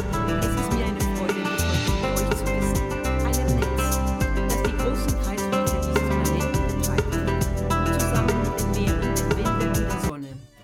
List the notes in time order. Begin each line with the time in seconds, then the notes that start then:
Already playing: D1 E3 G3 B3 D4 E4 A4 D5
0.12 E4, mid tom, cabasa
0.28 E3, cabasa
0.42 E3, kick, cabasa
0.57 B3, cabasa
0.71 B1 G3, kick, reverse cymbal, cabasa
0.86 cabasa
1.00 G3, kick, cabasa
1.16 cabasa
1.29 D4, cross-stick, cabasa
1.45 D4, cabasa
1.59 E2, cabasa
1.73 mid tom, cabasa
1.88 G1 G3 C4 C5 D5, kick, cabasa
2.03 C4, cabasa
2.17 cabasa
2.31 kick, cross-stick, cabasa
2.46 C5, cabasa
2.61 G3, cabasa
2.75 G3, kick, cabasa
2.90 D4, cabasa
3.04 C2 C4, cabasa
3.19 cabasa
3.33 cabasa
3.48 mid tom, cabasa
3.62 G3, cross-stick, cabasa
3.78 C4, cabasa
3.92 cabasa
4.07 cabasa
4.21 G1 C5, kick, cabasa
4.36 G3, cabasa
4.50 G3, cabasa
4.65 D4, kick, cross-stick, cabasa
4.78 C4, mid tom, cabasa
4.94 cabasa
5.08 kick, cabasa
5.24 cabasa
5.38 G3, cabasa
5.52 C4, cabasa
5.67 D2, kick, cabasa
5.83 cabasa
5.96 C5, cross-stick, cabasa
6.10 G3, cabasa
6.24 G3, cabasa
6.40 D4, cabasa
6.54 E1 G3 E4 B4, kick, cabasa
6.69 cabasa
6.83 cabasa
6.98 kick, cross-stick, cabasa
7.12 E3, cabasa
7.27 G3, cabasa
7.41 kick, cabasa
7.57 cabasa
7.70 E4, cabasa
7.86 E3, cabasa
7.99 E3, cabasa
8.14 B3, mid tom, cabasa
8.28 G3, cross-stick, cabasa
8.44 cabasa
8.58 D1, cabasa
8.74 cabasa
8.87 E3, kick, cabasa
9.02 G3, cabasa
9.16 cabasa
9.31 kick, cross-stick, cabasa
9.45 E4, mid tom, cabasa
9.60 E3, cabasa
9.74 E3, kick, cabasa
9.90 B3, cabasa
10.03 B1 G3, kick, cabasa